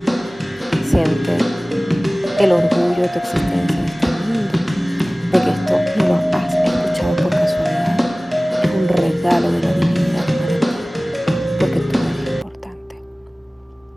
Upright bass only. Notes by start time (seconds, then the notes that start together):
0.40 G1
0.73 A#1
1.91 G#1
2.57 G1
3.36 D#2
4.54 C#2
5.01 A#1
5.34 A1
5.67 A1
6.00 G#1
7.18 G1
7.85 G1
8.64 F1
9.82 A#1
10.28 G1
10.95 F1
11.28 A#1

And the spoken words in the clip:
siente el orgullo de tu existencia en este mundo, de que esto no lo has escuchado por casualidad. Es un regalo de la divinidad para ti, porque tú eres importante.